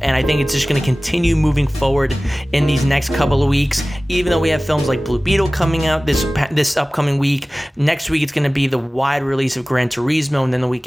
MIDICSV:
0, 0, Header, 1, 4, 480
1, 0, Start_track
1, 0, Key_signature, -4, "minor"
1, 0, Tempo, 505476
1, 214, Time_signature, 4, 2, 24, 8
1, 8179, End_track
2, 0, Start_track
2, 0, Title_t, "Grand piano"
2, 0, Program_c, 0, 0
2, 211, Note_on_c, 0, 58, 51
2, 216, Note_on_c, 0, 63, 49
2, 220, Note_on_c, 0, 68, 51
2, 226, Note_on_c, 0, 72, 58
2, 1562, Note_off_c, 0, 58, 0
2, 1564, Note_off_c, 0, 63, 0
2, 1566, Note_off_c, 0, 68, 0
2, 1569, Note_off_c, 0, 72, 0
2, 2466, Note_on_c, 0, 60, 63
2, 2470, Note_on_c, 0, 65, 57
2, 2479, Note_on_c, 0, 70, 57
2, 2480, Note_on_c, 0, 75, 68
2, 2602, Note_off_c, 0, 60, 0
2, 2604, Note_off_c, 0, 65, 0
2, 2608, Note_off_c, 0, 70, 0
2, 2609, Note_off_c, 0, 75, 0
2, 2932, Note_on_c, 0, 60, 67
2, 2939, Note_on_c, 0, 65, 54
2, 2945, Note_on_c, 0, 70, 55
2, 2947, Note_on_c, 0, 75, 72
2, 3075, Note_off_c, 0, 60, 0
2, 3079, Note_off_c, 0, 65, 0
2, 3082, Note_off_c, 0, 70, 0
2, 3083, Note_off_c, 0, 75, 0
2, 4040, Note_on_c, 0, 58, 57
2, 4048, Note_on_c, 0, 63, 51
2, 4057, Note_on_c, 0, 68, 49
2, 4062, Note_on_c, 0, 73, 66
2, 4343, Note_off_c, 0, 58, 0
2, 4347, Note_off_c, 0, 63, 0
2, 4351, Note_off_c, 0, 68, 0
2, 4353, Note_off_c, 0, 73, 0
2, 4524, Note_on_c, 0, 58, 53
2, 4531, Note_on_c, 0, 63, 48
2, 4539, Note_on_c, 0, 68, 45
2, 4546, Note_on_c, 0, 73, 60
2, 4824, Note_off_c, 0, 58, 0
2, 4828, Note_off_c, 0, 63, 0
2, 4832, Note_off_c, 0, 68, 0
2, 4836, Note_off_c, 0, 73, 0
2, 5820, Note_on_c, 0, 58, 68
2, 5823, Note_on_c, 0, 63, 63
2, 5828, Note_on_c, 0, 68, 56
2, 5833, Note_on_c, 0, 72, 69
2, 5960, Note_off_c, 0, 58, 0
2, 5961, Note_off_c, 0, 63, 0
2, 5963, Note_off_c, 0, 68, 0
2, 5966, Note_off_c, 0, 72, 0
2, 8179, End_track
3, 0, Start_track
3, 0, Title_t, "Upright bass"
3, 0, Program_c, 1, 32
3, 57, Note_on_c, 1, 36, 74
3, 201, Note_off_c, 1, 36, 0
3, 211, Note_on_c, 1, 29, 84
3, 982, Note_off_c, 1, 29, 0
3, 1022, Note_on_c, 1, 39, 60
3, 1164, Note_off_c, 1, 39, 0
3, 1178, Note_on_c, 1, 32, 86
3, 1946, Note_off_c, 1, 32, 0
3, 1979, Note_on_c, 1, 43, 70
3, 2123, Note_off_c, 1, 43, 0
3, 2132, Note_on_c, 1, 36, 85
3, 3056, Note_off_c, 1, 36, 0
3, 3095, Note_on_c, 1, 31, 85
3, 4018, Note_off_c, 1, 31, 0
3, 4056, Note_on_c, 1, 30, 78
3, 4825, Note_off_c, 1, 30, 0
3, 4863, Note_on_c, 1, 31, 56
3, 5005, Note_off_c, 1, 31, 0
3, 5027, Note_on_c, 1, 37, 90
3, 5791, Note_off_c, 1, 37, 0
3, 5823, Note_on_c, 1, 29, 89
3, 5965, Note_off_c, 1, 29, 0
3, 8179, End_track
4, 0, Start_track
4, 0, Title_t, "Drums"
4, 62, Note_on_c, 9, 36, 66
4, 157, Note_off_c, 9, 36, 0
4, 216, Note_on_c, 9, 36, 34
4, 224, Note_on_c, 9, 25, 44
4, 311, Note_off_c, 9, 36, 0
4, 700, Note_on_c, 9, 44, 52
4, 704, Note_on_c, 9, 38, 58
4, 795, Note_off_c, 9, 44, 0
4, 799, Note_off_c, 9, 38, 0
4, 1178, Note_on_c, 9, 36, 33
4, 1183, Note_off_c, 9, 25, 0
4, 1183, Note_on_c, 9, 25, 46
4, 1273, Note_off_c, 9, 36, 0
4, 1653, Note_on_c, 9, 44, 54
4, 1657, Note_on_c, 9, 38, 52
4, 1748, Note_off_c, 9, 44, 0
4, 1752, Note_off_c, 9, 38, 0
4, 1990, Note_on_c, 9, 38, 39
4, 2085, Note_off_c, 9, 38, 0
4, 2139, Note_on_c, 9, 36, 34
4, 2143, Note_off_c, 9, 25, 0
4, 2143, Note_on_c, 9, 25, 47
4, 2234, Note_off_c, 9, 36, 0
4, 2619, Note_on_c, 9, 44, 55
4, 2623, Note_on_c, 9, 38, 60
4, 2714, Note_off_c, 9, 44, 0
4, 2718, Note_off_c, 9, 38, 0
4, 2950, Note_on_c, 9, 38, 35
4, 3045, Note_off_c, 9, 38, 0
4, 3100, Note_on_c, 9, 36, 35
4, 3104, Note_off_c, 9, 25, 0
4, 3104, Note_on_c, 9, 25, 52
4, 3195, Note_off_c, 9, 36, 0
4, 3580, Note_on_c, 9, 44, 48
4, 3584, Note_on_c, 9, 38, 50
4, 3675, Note_off_c, 9, 44, 0
4, 3679, Note_off_c, 9, 38, 0
4, 3908, Note_on_c, 9, 38, 41
4, 4002, Note_off_c, 9, 38, 0
4, 4057, Note_on_c, 9, 36, 35
4, 4059, Note_off_c, 9, 25, 0
4, 4059, Note_on_c, 9, 25, 54
4, 4152, Note_off_c, 9, 36, 0
4, 4535, Note_on_c, 9, 44, 54
4, 4538, Note_on_c, 9, 38, 56
4, 4629, Note_off_c, 9, 44, 0
4, 4633, Note_off_c, 9, 38, 0
4, 5013, Note_on_c, 9, 47, 46
4, 5108, Note_off_c, 9, 47, 0
4, 5178, Note_on_c, 9, 47, 55
4, 5273, Note_off_c, 9, 47, 0
4, 5333, Note_on_c, 9, 47, 72
4, 5406, Note_off_c, 9, 25, 0
4, 5428, Note_off_c, 9, 47, 0
4, 5495, Note_on_c, 9, 44, 44
4, 5499, Note_on_c, 9, 38, 47
4, 5590, Note_off_c, 9, 44, 0
4, 5594, Note_off_c, 9, 38, 0
4, 5815, Note_on_c, 9, 38, 81
4, 5815, Note_on_c, 9, 49, 84
4, 5822, Note_on_c, 9, 36, 83
4, 5910, Note_off_c, 9, 38, 0
4, 5910, Note_off_c, 9, 49, 0
4, 5917, Note_off_c, 9, 36, 0
4, 8179, End_track
0, 0, End_of_file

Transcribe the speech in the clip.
And I think it's just going to continue moving forward in these next couple of weeks. Even though we have films like Blue Beetle coming out this this upcoming week, next week it's going to be the wide release of Gran Turismo, and then the week